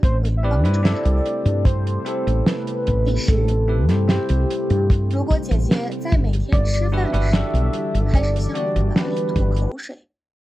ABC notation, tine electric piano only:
X:1
M:4/4
L:1/16
Q:1/4=74
K:Ador
V:1 name="Tine electric piano"
z2 [CEGB] [CEGB] [CEGA]6 [CEGA]6- | [CEGA]2 [CEGB] [CEGc] [CEGc]8- [CEGc]2 z2 | z2 [DFGB] [DFGB] [DFGA]6 [DFGd]6 |]